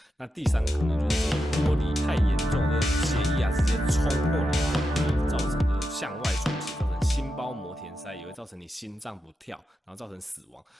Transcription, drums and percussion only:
0, 0, Header, 1, 2, 480
1, 0, Start_track
1, 0, Tempo, 428571
1, 515, Time_signature, 4, 2, 24, 8
1, 9349, End_track
2, 0, Start_track
2, 0, Title_t, "Drums"
2, 514, Note_on_c, 9, 36, 122
2, 626, Note_off_c, 9, 36, 0
2, 754, Note_on_c, 9, 42, 81
2, 866, Note_off_c, 9, 42, 0
2, 900, Note_on_c, 9, 63, 64
2, 1012, Note_off_c, 9, 63, 0
2, 1234, Note_on_c, 9, 36, 60
2, 1235, Note_on_c, 9, 46, 96
2, 1346, Note_off_c, 9, 36, 0
2, 1347, Note_off_c, 9, 46, 0
2, 1475, Note_on_c, 9, 38, 124
2, 1587, Note_off_c, 9, 38, 0
2, 1709, Note_on_c, 9, 63, 62
2, 1715, Note_on_c, 9, 38, 64
2, 1715, Note_on_c, 9, 42, 85
2, 1821, Note_off_c, 9, 63, 0
2, 1827, Note_off_c, 9, 38, 0
2, 1827, Note_off_c, 9, 42, 0
2, 1857, Note_on_c, 9, 64, 97
2, 1859, Note_on_c, 9, 36, 103
2, 1969, Note_off_c, 9, 64, 0
2, 1971, Note_off_c, 9, 36, 0
2, 2196, Note_on_c, 9, 42, 86
2, 2308, Note_off_c, 9, 42, 0
2, 2434, Note_on_c, 9, 36, 127
2, 2546, Note_off_c, 9, 36, 0
2, 2675, Note_on_c, 9, 42, 81
2, 2787, Note_off_c, 9, 42, 0
2, 2822, Note_on_c, 9, 64, 97
2, 2824, Note_on_c, 9, 63, 72
2, 2934, Note_off_c, 9, 64, 0
2, 2936, Note_off_c, 9, 63, 0
2, 3154, Note_on_c, 9, 36, 62
2, 3155, Note_on_c, 9, 46, 99
2, 3266, Note_off_c, 9, 36, 0
2, 3267, Note_off_c, 9, 46, 0
2, 3395, Note_on_c, 9, 38, 127
2, 3507, Note_off_c, 9, 38, 0
2, 3535, Note_on_c, 9, 64, 85
2, 3632, Note_on_c, 9, 63, 64
2, 3635, Note_on_c, 9, 42, 84
2, 3647, Note_off_c, 9, 64, 0
2, 3744, Note_off_c, 9, 63, 0
2, 3747, Note_off_c, 9, 42, 0
2, 3779, Note_on_c, 9, 36, 64
2, 3891, Note_off_c, 9, 36, 0
2, 4019, Note_on_c, 9, 36, 115
2, 4115, Note_on_c, 9, 42, 85
2, 4131, Note_off_c, 9, 36, 0
2, 4227, Note_off_c, 9, 42, 0
2, 4355, Note_on_c, 9, 36, 127
2, 4467, Note_off_c, 9, 36, 0
2, 4596, Note_on_c, 9, 42, 82
2, 4708, Note_off_c, 9, 42, 0
2, 4744, Note_on_c, 9, 63, 75
2, 4856, Note_off_c, 9, 63, 0
2, 5075, Note_on_c, 9, 36, 63
2, 5077, Note_on_c, 9, 46, 88
2, 5187, Note_off_c, 9, 36, 0
2, 5189, Note_off_c, 9, 46, 0
2, 5317, Note_on_c, 9, 38, 127
2, 5429, Note_off_c, 9, 38, 0
2, 5551, Note_on_c, 9, 63, 64
2, 5556, Note_on_c, 9, 38, 67
2, 5556, Note_on_c, 9, 42, 85
2, 5663, Note_off_c, 9, 63, 0
2, 5668, Note_off_c, 9, 38, 0
2, 5668, Note_off_c, 9, 42, 0
2, 5700, Note_on_c, 9, 36, 111
2, 5700, Note_on_c, 9, 64, 94
2, 5812, Note_off_c, 9, 36, 0
2, 5812, Note_off_c, 9, 64, 0
2, 6037, Note_on_c, 9, 42, 76
2, 6149, Note_off_c, 9, 42, 0
2, 6275, Note_on_c, 9, 36, 127
2, 6387, Note_off_c, 9, 36, 0
2, 6516, Note_on_c, 9, 42, 77
2, 6628, Note_off_c, 9, 42, 0
2, 6995, Note_on_c, 9, 36, 65
2, 6995, Note_on_c, 9, 46, 87
2, 7107, Note_off_c, 9, 36, 0
2, 7107, Note_off_c, 9, 46, 0
2, 7139, Note_on_c, 9, 42, 36
2, 7234, Note_on_c, 9, 38, 127
2, 7251, Note_off_c, 9, 42, 0
2, 7346, Note_off_c, 9, 38, 0
2, 7474, Note_on_c, 9, 42, 80
2, 7586, Note_off_c, 9, 42, 0
2, 7620, Note_on_c, 9, 36, 63
2, 7732, Note_off_c, 9, 36, 0
2, 7859, Note_on_c, 9, 36, 112
2, 7954, Note_on_c, 9, 42, 78
2, 7971, Note_off_c, 9, 36, 0
2, 8066, Note_off_c, 9, 42, 0
2, 9349, End_track
0, 0, End_of_file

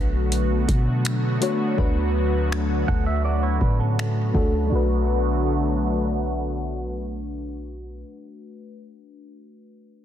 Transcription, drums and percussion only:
0, 0, Header, 1, 2, 480
1, 0, Start_track
1, 0, Key_signature, 2, "minor"
1, 0, Tempo, 731707
1, 1170, Time_signature, 4, 2, 24, 8
1, 6590, End_track
2, 0, Start_track
2, 0, Title_t, "Drums"
2, 209, Note_on_c, 9, 42, 68
2, 275, Note_off_c, 9, 42, 0
2, 449, Note_on_c, 9, 36, 86
2, 450, Note_on_c, 9, 42, 60
2, 514, Note_off_c, 9, 36, 0
2, 516, Note_off_c, 9, 42, 0
2, 689, Note_on_c, 9, 42, 67
2, 698, Note_on_c, 9, 26, 95
2, 755, Note_off_c, 9, 42, 0
2, 763, Note_off_c, 9, 26, 0
2, 930, Note_on_c, 9, 42, 64
2, 995, Note_off_c, 9, 42, 0
2, 1170, Note_on_c, 9, 36, 108
2, 1235, Note_off_c, 9, 36, 0
2, 1656, Note_on_c, 9, 26, 103
2, 1721, Note_off_c, 9, 26, 0
2, 1891, Note_on_c, 9, 36, 81
2, 1956, Note_off_c, 9, 36, 0
2, 2369, Note_on_c, 9, 36, 81
2, 2434, Note_off_c, 9, 36, 0
2, 2619, Note_on_c, 9, 26, 91
2, 2685, Note_off_c, 9, 26, 0
2, 2852, Note_on_c, 9, 36, 95
2, 2917, Note_off_c, 9, 36, 0
2, 6590, End_track
0, 0, End_of_file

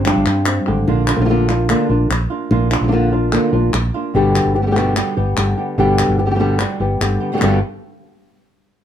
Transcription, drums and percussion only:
0, 0, Header, 1, 2, 480
1, 0, Start_track
1, 0, Tempo, 408719
1, 1028, Time_signature, 4, 2, 24, 8
1, 10385, End_track
2, 0, Start_track
2, 0, Title_t, "Drums"
2, 63, Note_on_c, 9, 39, 89
2, 180, Note_off_c, 9, 39, 0
2, 301, Note_on_c, 9, 39, 76
2, 418, Note_off_c, 9, 39, 0
2, 539, Note_on_c, 9, 39, 97
2, 656, Note_off_c, 9, 39, 0
2, 1262, Note_on_c, 9, 39, 92
2, 1380, Note_off_c, 9, 39, 0
2, 1751, Note_on_c, 9, 39, 66
2, 1869, Note_off_c, 9, 39, 0
2, 1990, Note_on_c, 9, 39, 84
2, 2107, Note_off_c, 9, 39, 0
2, 2477, Note_on_c, 9, 39, 85
2, 2595, Note_off_c, 9, 39, 0
2, 3187, Note_on_c, 9, 39, 86
2, 3304, Note_off_c, 9, 39, 0
2, 3906, Note_on_c, 9, 39, 72
2, 4023, Note_off_c, 9, 39, 0
2, 4387, Note_on_c, 9, 39, 81
2, 4504, Note_off_c, 9, 39, 0
2, 5112, Note_on_c, 9, 39, 76
2, 5229, Note_off_c, 9, 39, 0
2, 5597, Note_on_c, 9, 39, 65
2, 5714, Note_off_c, 9, 39, 0
2, 5825, Note_on_c, 9, 39, 82
2, 5942, Note_off_c, 9, 39, 0
2, 6307, Note_on_c, 9, 39, 84
2, 6425, Note_off_c, 9, 39, 0
2, 7026, Note_on_c, 9, 39, 84
2, 7144, Note_off_c, 9, 39, 0
2, 7743, Note_on_c, 9, 39, 78
2, 7860, Note_off_c, 9, 39, 0
2, 8234, Note_on_c, 9, 39, 83
2, 8351, Note_off_c, 9, 39, 0
2, 8708, Note_on_c, 9, 39, 92
2, 8825, Note_off_c, 9, 39, 0
2, 10385, End_track
0, 0, End_of_file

